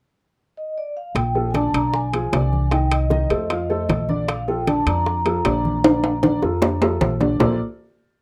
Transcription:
0.57 0.77 D#5 medium
0.78 0.86 D5 medium
0.97 1.15 F5 medium
1.15 1.70 A#1 medium
1.15 1.48 G5 loud
1.15 high bongo medium
1.15 high conga soft
1.15 high timbale medium
1.35 1.51 F3 medium
1.35 1.51 F4 medium
1.35 1.51 A4 medium
1.35 high bongo soft
1.35 high conga soft
1.50 1.55 G#5 medium
1.50 high conga medium
1.54 1.71 D3 medium
1.54 1.71 D4 medium
1.54 1.71 D5 medium
1.54 1.75 A5 medium
1.54 high bongo medium
1.54 high timbale medium
1.74 2.29 B1 medium
1.74 2.06 D3 medium
1.74 2.06 D4 medium
1.74 2.07 D5 medium
1.74 high bongo soft
1.74 high conga soft
1.74 high timbale medium
1.94 2.74 G#5 loud
1.94 high bongo medium
1.94 high conga soft
2.13 2.29 F3 medium
2.13 2.29 F4 medium
2.13 2.30 G#4 medium
2.13 high bongo soft
2.13 high conga soft
2.13 high timbale medium
2.32 3.24 C2 medium
2.32 2.65 D3 medium
2.32 2.65 D4 medium
2.32 2.65 D5 medium
2.32 high bongo soft
2.32 low bongo medium
2.32 high conga soft
2.32 high timbale medium
2.32 low timbale medium
2.53 high conga medium
2.71 3.04 D#3 medium
2.71 3.04 D#4 medium
2.71 3.04 D#5 medium
2.71 2.92 G5 loud
2.71 high bongo medium
2.71 high timbale medium
2.91 3.66 D#5 medium
2.91 high bongo soft
2.91 high conga soft
2.91 high timbale loud
3.10 3.27 D#3 medium
3.10 3.27 D#4 medium
3.10 3.27 D#5 medium
3.10 high bongo medium
3.10 high conga medium
3.30 3.85 F2 medium
3.30 3.47 A3 medium
3.30 3.47 A4 medium
3.30 3.47 C5 medium
3.30 high bongo soft
3.30 high conga soft
3.30 high timbale medium
3.50 3.66 F3 medium
3.50 3.66 F4 medium
3.50 3.66 F5 medium
3.50 high bongo medium
3.50 high conga soft
3.50 high timbale medium
3.69 4.02 A3 medium
3.69 4.02 A4 medium
3.69 4.02 C5 medium
3.69 4.06 D#5 medium
3.69 high bongo soft
3.69 high conga soft
3.89 4.81 A#1 medium
3.89 high bongo soft
3.89 low bongo medium
3.89 high conga medium
3.89 high timbale medium
4.09 4.41 D3 medium
4.09 4.41 D4 medium
4.09 4.41 D5 medium
4.09 4.29 D5 medium
4.09 high conga medium
4.28 4.48 F5 medium
4.28 high bongo medium
4.28 high timbale medium
4.48 4.64 F3 medium
4.48 4.64 F4 medium
4.48 4.64 A4 medium
4.48 4.68 G5 medium
4.48 high bongo soft
4.48 high conga soft
4.67 4.83 D3 medium
4.67 4.83 D4 medium
4.67 4.84 D5 medium
4.67 4.88 A5 loud
4.67 high bongo medium
4.67 high conga medium
4.67 high timbale medium
4.86 5.41 F2 medium
4.86 5.19 D3 medium
4.86 5.19 D4 medium
4.86 5.19 D5 medium
4.86 high bongo soft
4.86 high conga soft
4.86 high timbale medium
5.06 high bongo medium
5.06 high conga soft
5.25 5.41 F3 medium
5.25 5.42 F4 medium
5.25 5.42 A4 medium
5.25 high bongo soft
5.25 high conga soft
5.25 high timbale medium
5.45 6.36 A#1 medium
5.45 5.77 D3 medium
5.45 5.77 D4 medium
5.45 5.77 D5 medium
5.45 high bongo soft
5.45 low bongo medium
5.45 high conga soft
5.45 high timbale medium
5.45 low timbale medium
5.65 high conga medium
5.84 6.16 D3 medium
5.84 6.16 D4 medium
5.84 6.16 D5 medium
5.84 high bongo medium
5.84 high conga soft
5.84 high timbale loud
6.04 high bongo soft
6.04 high conga soft
6.04 high timbale medium
6.23 6.39 D3 medium
6.23 6.39 D4 medium
6.23 6.39 D5 medium
6.23 high bongo medium
6.23 high conga medium
6.23 high timbale medium
6.42 6.97 F2 medium
6.42 6.58 F3 medium
6.42 6.59 F4 medium
6.42 6.59 A4 medium
6.42 high bongo medium
6.42 high conga soft
6.62 6.78 D3 medium
6.62 6.78 D4 medium
6.62 6.78 D5 medium
6.62 low bongo loud
6.62 high conga soft
6.62 low timbale medium
6.81 7.13 F3 medium
6.81 7.13 F4 medium
6.81 7.14 A4 medium
6.81 high conga soft
6.81 low timbale loud
7.01 7.35 A#1 medium
7.01 low bongo medium
7.01 high conga medium
7.01 low timbale medium
7.20 7.36 D3 medium
7.20 7.36 D4 medium
7.20 7.37 D5 medium
7.20 low bongo medium
7.20 high conga medium
7.20 low timbale medium
7.39 7.58 A#1 medium
7.39 7.58 A#3 medium
7.39 7.58 F4 medium
7.39 7.58 A4 medium
7.39 7.58 A#4 medium
7.39 7.58 C5 medium
7.39 7.58 D5 medium
7.39 low bongo loud
7.39 low conga medium
7.39 low timbale medium

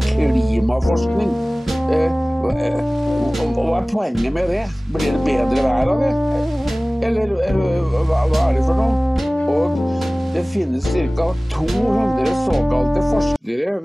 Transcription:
0.00 0.79 C2 medium
0.00 0.83 G3 soft
0.00 0.67 A3 medium
0.00 0.82 C4 soft
0.00 0.83 D4 soft
0.00 0.85 E4 soft
0.00 0.83 F4 soft
0.00 0.84 A4 medium
0.00 snare soft
0.00 hi-hat pedal soft
0.82 1.62 D2 medium
0.82 4.17 F#3 medium
0.82 1.63 A#3 medium
0.82 4.16 C4 medium
0.82 3.04 D4 soft
0.82 3.05 F4 medium
0.82 4.17 A#4 medium
0.82 brush sweep soft
1.67 2.46 D#2 medium
1.67 2.54 C4 medium
1.67 snare soft
1.67 hi-hat pedal medium
2.50 3.85 A#1 medium
2.50 3.38 D4 medium
2.50 brush sweep soft
3.06 4.16 D4 soft
3.06 4.17 F4 soft
3.06 4.18 C5 soft
3.34 4.04 A#3 medium
3.34 snare soft
3.34 hi-hat pedal soft
3.88 muted upright bass stroke soft
4.15 5.78 G1 medium
4.15 brush sweep soft
4.15 snare soft
4.95 7.44 G3 soft
4.95 7.49 A#3 soft
4.99 7.50 D4 soft
4.99 snare soft
4.99 hi-hat pedal medium
5.03 5.89 C4 medium
5.03 7.51 F4 soft
5.03 7.53 A4 medium
5.55 snare soft
5.82 6.61 A#1 medium
5.82 brush sweep soft
5.87 6.47 D4 medium
6.46 6.52 E4 medium
6.50 6.59 D4 medium
6.57 6.65 C4 medium
6.63 7.45 C#2 medium
6.63 6.68 D4 medium
6.67 7.34 A#3 medium
6.67 snare soft
6.67 hi-hat pedal soft
7.46 9.12 C2 medium
7.46 9.14 G3 soft
7.46 9.16 C4 soft
7.50 9.17 D4 soft
7.50 brush sweep soft
7.55 9.19 D#4 soft
7.55 9.20 A#4 soft
8.33 snare soft
8.33 hi-hat pedal medium
8.40 9.23 C4 medium
9.16 10.79 F2 medium
9.16 brush sweep soft
9.16 snare soft
9.22 9.79 D4 medium
9.73 10.83 G3 soft
9.73 10.83 C4 soft
9.73 10.85 D#4 soft
9.73 10.85 F4 soft
9.78 10.59 C4 medium
9.78 10.84 A4 soft
10.01 snare soft
10.01 hi-hat pedal soft
10.83 11.62 A#1 medium
10.83 13.36 F3 soft
10.83 13.36 C4 soft
10.83 13.07 D4 soft
10.83 13.08 E4 soft
10.83 13.36 A4 medium
10.83 brush sweep soft
10.83 snare soft
11.66 12.46 A1 medium
11.66 snare soft
11.66 hi-hat pedal soft
11.73 12.57 C4 loud
12.25 snare soft
12.50 13.36 F1 medium
12.50 brush sweep soft
12.50 snare soft
12.55 13.36 D4 medium
13.08 13.36 D4 soft
13.08 13.36 E4 soft
13.08 13.36 A#4 soft

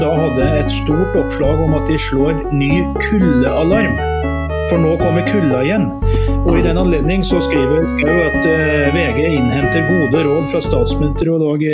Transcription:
0.00 0.38 D#2 medium
0.00 0.17 F#5 medium
0.16 0.35 C#4 medium
0.16 0.68 D#5 medium
0.41 1.41 G#1 medium
0.41 0.60 F#4 medium
0.66 0.85 C#4 medium
0.66 0.92 C#5 medium
0.91 1.10 G#4 medium
0.91 1.39 B4 medium
1.16 1.36 C#4 medium
1.42 2.68 F#1 medium
1.42 1.61 A4 medium
1.42 2.40 A4 medium
1.67 1.87 C#4 medium
1.93 2.12 A4 medium
2.19 2.38 C#4 medium
2.44 2.63 F#4 medium
2.70 3.70 C#2 medium
2.70 2.89 C#4 medium
2.95 3.14 G#4 medium
3.21 3.40 B3 medium
3.21 3.48 B4 medium
3.46 3.65 G#4 medium
3.46 3.73 C#5 medium
3.71 4.97 D#2 medium
3.71 3.91 C#4 medium
3.71 3.98 D#5 medium
3.98 4.17 A4 medium
3.98 4.21 F#5 medium
4.22 4.42 C#4 medium
4.22 4.46 E5 medium
4.49 4.68 A4 medium
4.49 4.75 D#5 medium
4.74 4.94 C#4 medium
4.74 5.00 C#5 medium
4.99 6.00 G#1 medium
4.99 5.19 F#4 medium
4.99 5.53 D#5 medium
5.26 5.45 C#4 medium
5.51 5.70 G#4 medium
5.77 5.96 C#4 medium
6.02 7.29 F#1 medium
6.02 6.21 A4 medium
6.28 6.47 C#4 medium
6.52 6.72 A4 medium
6.78 6.98 C#4 medium
7.04 7.24 F#4 medium
7.30 8.32 C#2 medium
7.30 7.50 C#4 medium
7.30 7.79 B4 medium
7.55 7.75 G#4 medium
7.81 8.01 B3 medium
7.81 8.06 C#5 medium
8.06 8.27 G#4 medium
8.06 8.86 D#5 medium
8.34 9.60 D#2 medium
8.34 8.53 C#4 medium
8.60 8.79 A4 medium
8.82 9.05 C#4 medium
8.82 9.11 F#5 medium
9.07 9.30 A4 medium
9.07 9.36 E5 medium
9.35 9.56 C#4 medium
9.35 9.63 F#5 medium
9.60 10.63 G#1 medium
9.60 9.82 F#4 medium
9.60 10.09 D#5 medium
9.88 10.08 C#4 medium
10.13 10.33 G#4 medium
10.13 10.67 C#5 medium
10.39 10.58 C#4 medium
10.64 11.22 F#1 medium
10.64 10.83 A4 medium
10.90 11.09 C#4 medium
11.16 11.22 A4 medium

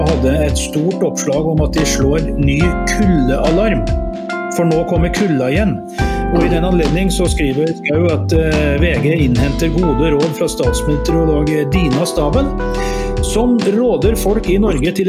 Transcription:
0.00 0.51 D2 loud
0.00 0.93 F#3 medium
0.00 0.93 C4 medium
0.00 1.78 D4 medium
0.00 0.94 E4 medium
0.00 1.78 F#4 medium
0.00 0.70 C5 medium
0.00 1.78 D5 medium
0.00 1.78 F#5 medium
0.07 snare loud
0.07 clap medium
0.07 closed hi-hat medium
0.49 kick loud
0.49 closed hi-hat medium
0.75 snare soft
0.91 1.31 F#3 soft
0.91 1.31 C4 soft
0.91 1.31 E4 soft
0.91 closed hi-hat medium
1.33 1.45 A1 soft
1.33 closed hi-hat medium
1.57 1.75 A1 medium
1.57 kick medium
1.76 2.52 F#1 medium
1.76 2.58 G#3 medium
1.76 2.58 A#3 medium
1.76 2.59 C#4 medium
1.76 2.58 F4 medium
1.76 2.64 C#5 medium
1.76 snare medium
1.76 clap medium
1.76 closed hi-hat medium
2.02 kick medium
2.18 closed hi-hat medium
2.43 kick medium
2.60 4.08 F1 loud
2.60 5.96 G3 medium
2.60 5.96 A3 soft
2.60 5.96 C4 medium
2.60 3.48 F5 loud
2.60 kick loud
2.60 closed hi-hat medium
2.64 3.43 F4 medium
3.02 kick medium
3.02 closed hi-hat medium
3.45 4.28 E4 medium
3.45 4.33 E5 medium
3.45 snare loud
3.45 clap medium
3.45 closed hi-hat medium
3.87 kick loud
3.87 closed hi-hat medium
4.13 snare soft
4.29 5.97 F4 medium
4.29 6.04 F5 medium
4.29 closed hi-hat medium
4.71 4.83 G1 soft
4.71 closed hi-hat medium
4.96 5.13 G1 medium
4.96 kick medium
5.15 snare medium
5.15 clap medium
5.15 closed hi-hat medium
5.55 kick medium
5.55 closed hi-hat medium
5.98 7.46 G1 loud
5.98 6.58 F3 medium
5.98 6.58 A3 medium
5.98 6.58 B3 soft
5.98 6.59 E4 medium
5.98 8.50 G4 medium
5.98 8.48 G5 loud
5.98 kick loud
5.98 closed hi-hat medium
6.41 closed hi-hat medium
6.83 snare loud
6.83 clap medium
6.83 closed hi-hat medium
7.25 kick loud
7.25 closed hi-hat medium
7.51 snare soft
7.67 closed hi-hat medium
7.94 8.10 G2 medium
8.09 8.33 G2 medium
8.09 closed hi-hat medium
8.34 8.51 C2 medium
8.34 kick medium
8.52 8.75 D2 medium
8.52 9.12 F#3 medium
8.52 9.12 C4 soft
8.52 9.12 E4 medium
8.52 snare loud
8.52 clap medium
8.52 closed hi-hat medium
8.78 8.94 D2 medium
8.78 kick medium
8.94 9.33 D3 loud
8.94 snare soft
8.94 closed hi-hat medium
9.19 kick medium
9.19 snare soft
9.35 10.12 G1 loud
9.35 12.29 A3 medium
9.35 12.30 B3 soft
9.35 11.93 E4 medium
9.35 kick loud
9.35 closed hi-hat medium
9.35 crash medium
9.60 closed hi-hat soft
9.78 closed hi-hat medium
9.83 10.68 A4 medium
10.20 snare loud
10.20 clap medium
10.20 closed hi-hat medium
10.48 10.55 A1 soft
10.63 11.10 A1 loud
10.63 10.85 B4 medium
10.63 kick medium
10.63 closed hi-hat medium
10.89 snare soft
11.06 11.45 B1 medium
11.06 11.76 G4 medium
11.06 closed hi-hat medium
11.47 closed hi-hat medium
11.72 11.89 A1 medium
11.72 11.93 F#4 medium
11.72 kick medium
11.91 12.60 E4 medium
11.91 snare loud
11.91 clap medium
11.91 closed hi-hat medium
12.17 12.32 G1 loud
12.17 snare soft
12.33 13.46 E1 medium
12.33 12.92 G3 medium
12.33 12.92 D4 soft
12.33 12.93 F#4 medium
12.33 kick loud
12.33 snare soft
12.33 closed hi-hat medium
12.58 12.77 B4 medium
12.58 snare soft
12.74 14.84 G4 medium
12.74 closed hi-hat medium
12.99 closed hi-hat soft
13.17 kick medium
13.17 closed hi-hat medium
13.59 snare loud
13.59 clap medium
13.59 closed hi-hat medium
13.86 13.93 E1 soft
14.02 14.41 E1 medium
14.02 14.41 G3 soft
14.02 14.41 D4 soft
14.02 14.41 F#4 soft
14.02 kick loud
14.02 closed hi-hat medium
14.27 snare soft
14.44 14.83 F#1 loud
14.44 closed hi-hat medium
14.85 closed hi-hat medium

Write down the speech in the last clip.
hadde et stort oppslag om at de slår ny kuldealarm. For nå kommer kulda igjen. Og I den anledning så skriver Skau at eh, VG innhenter gode råd fra statsmeteorolog Dina Stabel, som råder folk i Norge til